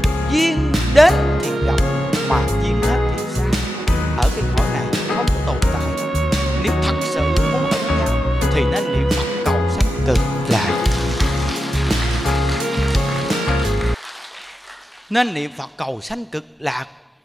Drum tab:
HH |x-x-x-x-x-x-x-x-|x-xxx-x-x-x-x-x-|xxxxx-x-x-x-x-x-|x-x-x-x-x-x-x-x-|
SD |----o-------o---|----o-------o---|----o-------o---|----o-------o---|
BD |o---------o-----|------o-o-o---o-|o---------o-----|--------o-o---o-|

HH |x-xxx-x-x-x-x-x-|
SD |----o-------o---|
BD |o---------o-----|